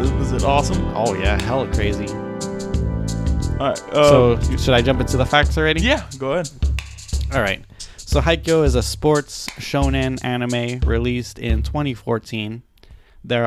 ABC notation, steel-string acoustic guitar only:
X:1
M:4/4
L:1/8
Q:"Swing 16ths" 1/4=89
K:Ador
V:1 name="Steel-string acoustic guitar" clef=bass
A,, C E, G, A,, C E, G, | z8 | z8 | z8 |
z8 |]